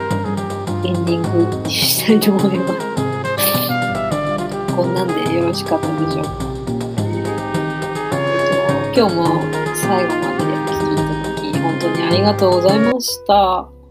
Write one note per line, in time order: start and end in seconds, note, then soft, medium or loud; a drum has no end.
0.00 0.26 A#4 medium
0.10 0.65 G2 soft
0.10 0.22 G2 medium
0.10 0.19 F3 medium
0.10 0.19 A#3 medium
0.10 0.19 C#4 medium
0.10 pandeiro medium
0.25 0.62 G2 medium
0.25 0.64 F3 medium
0.25 0.64 A#3 medium
0.25 0.64 C#4 medium
0.25 0.36 G#4 medium
0.25 pandeiro soft
0.36 0.64 G4 medium
0.36 pandeiro medium
0.50 pandeiro medium
0.66 1.22 G2 soft
0.66 1.16 G2 medium
0.66 0.85 F3 soft
0.66 0.85 A#3 medium
0.66 0.85 C#4 medium
0.66 1.09 F4 medium
0.66 pandeiro medium
0.83 pandeiro soft
0.94 1.20 F3 soft
0.94 1.20 A#3 soft
0.94 1.20 C#4 medium
0.94 pandeiro medium
1.07 1.26 G#4 medium
1.07 pandeiro medium
1.24 1.79 G#2 medium
1.24 1.37 G#2 medium
1.24 1.42 F#3 medium
1.24 1.42 C4 medium
1.24 1.42 D#4 medium
1.24 1.53 F#4 medium
1.24 pandeiro medium
1.40 1.76 G#2 medium
1.40 pandeiro soft
1.52 1.79 F#3 medium
1.52 1.80 C4 medium
1.52 1.80 D#4 medium
1.52 pandeiro medium
1.65 pandeiro medium
1.82 2.31 C3 medium
1.82 2.37 D#3 medium
1.82 pandeiro medium
1.97 2.21 F#3 medium
1.97 2.21 C4 medium
1.97 2.21 D#4 medium
1.97 pandeiro soft
2.09 2.24 F#4 medium
2.09 pandeiro medium
2.22 2.48 G#3 medium
2.22 2.48 C4 medium
2.22 2.48 F4 medium
2.22 2.56 G#4 medium
2.22 pandeiro medium
2.39 2.94 C#3 medium
2.39 2.52 C#3 medium
2.39 pandeiro medium
2.54 2.91 C#3 medium
2.54 2.81 C5 medium
2.54 pandeiro soft
2.67 3.06 G#3 medium
2.67 3.06 C4 medium
2.67 3.06 F4 medium
2.67 pandeiro medium
2.80 2.98 A#4 medium
2.80 pandeiro medium
2.97 3.51 G#2 medium
2.97 3.45 C3 medium
2.97 3.23 G#4 medium
2.97 pandeiro medium
3.12 3.36 G#3 medium
3.12 3.36 C4 medium
3.12 3.36 F4 medium
3.12 pandeiro soft
3.24 3.37 C5 loud
3.24 pandeiro medium
3.37 3.77 G3 medium
3.37 3.77 D4 medium
3.37 3.77 F4 medium
3.37 3.65 D5 medium
3.37 pandeiro medium
3.54 3.66 B2 medium
3.54 4.08 B2 medium
3.54 pandeiro medium
3.69 4.05 B2 medium
3.69 3.96 F5 loud
3.69 pandeiro soft
3.81 4.09 G3 medium
3.81 4.09 D4 medium
3.81 4.09 F4 medium
3.81 pandeiro medium
3.95 4.13 E5 medium
3.95 pandeiro medium
4.11 4.66 B2 medium
4.11 4.60 D3 medium
4.11 4.39 D5 loud
4.11 pandeiro medium
4.26 4.64 G3 medium
4.26 4.65 D4 medium
4.26 4.65 F4 medium
4.26 pandeiro soft
4.38 4.46 F4 medium
4.38 pandeiro medium
4.52 4.85 G4 medium
4.52 pandeiro medium
4.68 5.23 C3 medium
4.68 4.81 C3 loud
4.68 5.07 G3 medium
4.68 5.07 A#3 medium
4.68 5.07 E4 medium
4.68 pandeiro medium
4.84 5.20 C3 medium
4.84 5.08 A#4 medium
4.84 pandeiro soft
4.97 pandeiro medium
5.08 5.49 A#3 medium
5.08 5.49 E4 medium
5.08 5.50 G#4 medium
5.08 pandeiro medium
5.25 5.80 G2 soft
5.25 5.74 C3 medium
5.25 pandeiro medium
5.41 pandeiro soft
5.53 5.71 G3 medium
5.53 5.71 A#3 soft
5.53 5.71 E4 medium
5.53 6.64 G4 medium
5.53 pandeiro medium
5.66 pandeiro medium
5.83 6.37 D#3 medium
5.83 5.95 D#3 medium
5.83 6.21 A#3 medium
5.83 6.21 C#4 medium
5.83 6.22 G4 medium
5.83 pandeiro medium
5.98 6.10 D#3 medium
5.98 pandeiro soft
6.11 6.37 C#3 medium
6.11 pandeiro medium
6.23 6.63 A#3 medium
6.23 6.63 C#4 medium
6.23 6.63 G4 medium
6.23 pandeiro medium
6.40 6.94 A#2 medium
6.40 6.66 C3 medium
6.40 pandeiro medium
6.55 pandeiro soft
6.67 6.94 A#2 medium
6.67 6.92 A#3 medium
6.67 6.92 C#4 medium
6.67 6.93 G4 medium
6.67 pandeiro medium
6.81 pandeiro medium
6.97 7.46 G#2 loud
6.97 7.52 G#3 medium
6.97 7.07 C4 medium
6.97 8.14 D#4 loud
6.97 7.07 D#4 medium
6.97 7.07 G4 medium
6.97 pandeiro medium
7.12 7.50 C4 medium
7.12 7.51 D#4 medium
7.12 7.51 G4 medium
7.12 pandeiro soft
7.25 7.40 G#4 medium
7.25 pandeiro medium
7.38 7.94 G4 medium
7.38 pandeiro medium
7.54 8.03 D#3 medium
7.54 8.09 D#3 medium
7.54 7.79 C4 medium
7.54 7.79 D#4 soft
7.54 7.80 G4 medium
7.54 pandeiro medium
7.70 pandeiro soft
7.82 7.99 C4 medium
7.82 8.00 D#4 medium
7.82 8.00 G4 medium
7.82 pandeiro medium
7.95 8.13 G#4 medium
7.95 pandeiro medium
8.12 8.48 C#3 medium
8.12 8.67 C#3 medium
8.12 8.29 C4 medium
8.12 8.68 F4 loud
8.12 8.29 F4 medium
8.12 8.29 G#4 medium
8.12 8.98 C#5 loud
8.12 pandeiro medium
8.27 pandeiro soft
8.39 8.50 C4 medium
8.39 8.50 F4 medium
8.39 8.50 G#4 medium
8.39 pandeiro medium
8.52 8.65 C#3 medium
8.52 8.92 F4 medium
8.52 8.92 G#4 medium
8.52 pandeiro medium
8.69 9.24 G#2 medium
8.69 9.18 C#3 medium
8.69 8.96 D#4 medium
8.69 pandeiro medium
8.84 pandeiro soft
8.95 9.21 C4 medium
8.95 9.28 C#4 medium
8.95 9.21 F4 medium
8.95 9.21 G#4 medium
8.95 pandeiro medium
9.09 pandeiro medium
9.25 9.80 D#3 medium
9.25 9.75 D#3 loud
9.25 9.36 A#3 soft
9.25 9.36 C#4 medium
9.25 10.42 F4 loud
9.25 9.36 G#4 medium
9.25 pandeiro medium
9.41 9.79 A#3 medium
9.41 9.79 C#4 medium
9.41 9.79 G#4 medium
9.41 pandeiro soft
9.53 9.65 A#4 medium
9.53 pandeiro medium
9.66 9.73 G#4 medium
9.66 pandeiro medium
9.82 10.38 A#2 medium
9.82 10.32 A#2 medium
9.82 10.10 A#3 medium
9.82 10.10 C#4 medium
9.82 10.10 G4 medium
9.82 10.11 G#4 medium
9.82 pandeiro medium
9.98 pandeiro soft
10.09 10.40 F4 loud
10.09 pandeiro medium
10.22 10.63 G#3 medium
10.22 10.63 C4 medium
10.22 10.63 G4 medium
10.22 pandeiro medium
10.39 10.77 D#3 medium
10.39 10.95 D#3 medium
10.39 10.96 D#4 medium
10.39 11.25 G4 medium
10.39 pandeiro medium
10.55 pandeiro soft
10.67 10.78 G#3 medium
10.67 10.79 C4 medium
10.67 10.79 G4 medium
10.67 pandeiro medium
10.80 10.94 D#3 medium
10.80 11.20 G#3 medium
10.80 11.20 C4 medium
10.80 11.21 G4 medium
10.80 pandeiro medium
10.97 11.52 D#3 medium
10.97 11.46 D#3 loud
10.97 11.56 D#4 loud
10.97 pandeiro medium
11.12 pandeiro soft
11.24 11.52 G#3 medium
11.24 11.52 C4 medium
11.24 11.52 G4 medium
11.24 pandeiro medium
11.37 pandeiro medium
11.53 12.09 C#3 medium
11.53 12.03 C#3 loud
11.53 11.64 G#3 medium
11.53 11.64 C4 medium
11.53 12.42 F4 medium
11.53 11.65 F4 medium
11.53 pandeiro medium
11.69 12.07 G#3 medium
11.69 12.08 C4 medium
11.69 12.08 F4 medium
11.69 pandeiro soft
11.81 11.97 G#4 medium
11.81 pandeiro medium
11.95 12.55 G4 medium
11.95 pandeiro medium
12.11 12.66 G#2 medium
12.11 12.60 G#2 medium
12.11 12.64 G#3 soft
12.11 12.64 C4 soft
12.11 12.64 F4 medium
12.11 pandeiro medium
12.27 pandeiro soft
12.39 pandeiro medium
12.52 12.68 G#4 medium
12.52 pandeiro medium
12.68 12.92 C#3 medium
12.68 12.77 G#3 medium
12.68 12.78 D#4 medium
12.68 12.78 F4 medium
12.68 12.92 A#4 loud
12.68 12.92 C#5 loud
12.68 pandeiro medium
12.83 12.92 G#3 medium
12.83 12.92 D#4 medium
12.83 12.92 F4 medium
12.83 pandeiro soft